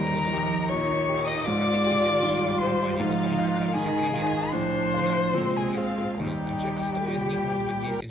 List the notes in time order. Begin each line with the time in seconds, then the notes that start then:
Already playing: D#2 G3 D#4 A#4 A#5
0.33 F3 G4
0.70 A#2 D#3 C#5 C#6
1.09 G4
1.25 D#5 D#6
1.44 G#2 G#3 F4 D5 D6
1.86 G4
2.22 D#3 G3
2.58 G4 C5 C6
2.97 G#2 F3 D#4 F4 F5
3.39 F4
3.73 D#3 D#4 G#4 G#5
4.12 D#3 F4
4.49 A2 F3 D4 C5 C6
4.94 F4 C5
5.34 A#2 G#3 C4
5.57 G#4 G#5
5.76 F4 G#4 C5 F5
6.19 D#2 G3 D#4 G4 G5
6.63 G4
7.05 A#2 G4
7.47 G4
7.89 A#2 A#4